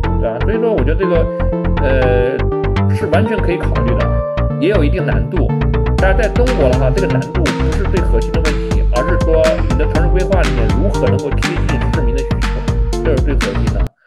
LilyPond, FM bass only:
\new Staff \with { instrumentName = "FM bass" } { \clef bass \time 4/4 \key f \major \tempo 4 = 121 f,,8 r16 f,,16 r8 g,,8 r16 g,,16 r16 f,,16 r16 f,,16 f,,16 ges,,16 | g,,8 r16 g,,16 r16 g,,16 g,8 g,16 g,16 r16 g,,16 r16 g,,16 bes,,16 a,,16 | bes,,8 r16 bes,,16 r8 bes,,8 r16 a,,16 r16 a,,16 r16 bes,,16 bes,,16 b,,16 | c,8 r16 c,16 r16 c,16 c8 c16 c16 r16 c,16 r16 c,16 ees,,16 e,,16 |
f,,8 r16 f,,16 r8 g,,8 r16 g,,16 r16 f,,16 r16 f,,16 f,,16 ges,,16 | g,,8 r16 g,,16 r16 g,,16 g,8 g,16 g,16 r16 g,,16 r16 g,,16 bes,,16 a,,16 | bes,,8 r16 bes,,16 r8 bes,,8 r16 a,,16 r16 a,,16 r16 bes,,16 bes,,16 b,,16 | }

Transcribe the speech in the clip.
对吧？所以说我觉得这个呃是完全可以考虑的，也有一定难度，但是在中国的话，这个难度不是最核心的问题，而是说你的城市规划里面如何能够贴近市民的需求，这是最核心的。